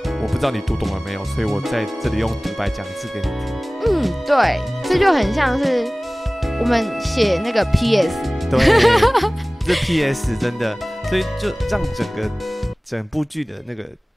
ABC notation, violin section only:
X:1
M:4/4
L:1/8
Q:"Swing 16ths" 1/4=75
K:E
V:1 name="Violin section"
[cc']8 | [Bb]8 | [Gg]8 | [Bb]8 |]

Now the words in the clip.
我不知道你读懂了没有，所以我在这里用独白讲一次给你听。嗯，对，这就很像是 我们写那个 PS。对，这 PS 真的，所以就让整个 整部剧的那个